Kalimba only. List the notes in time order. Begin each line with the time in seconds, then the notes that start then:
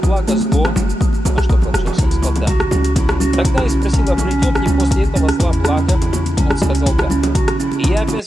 0.03 F#3
0.28 A3
0.52 F#3
0.76 F#4
1.01 F#3
1.25 F#4
1.50 F#3
1.74 F#4
1.98 C#3
2.23 E3
2.47 C#3
2.72 C#4
2.96 C#3
3.20 C#4
3.45 C#3
3.69 C#4
3.93 C#3
4.18 E3
4.42 C#3
4.67 C#4
4.91 C#3
5.16 C#4
5.40 C#3
5.64 C#4
5.89 C#3
6.13 E3
6.37 C#3
6.62 C#4
6.86 C#3
7.11 C#4
7.35 C#3
7.60 C#4
7.84 C#3
8.08 E3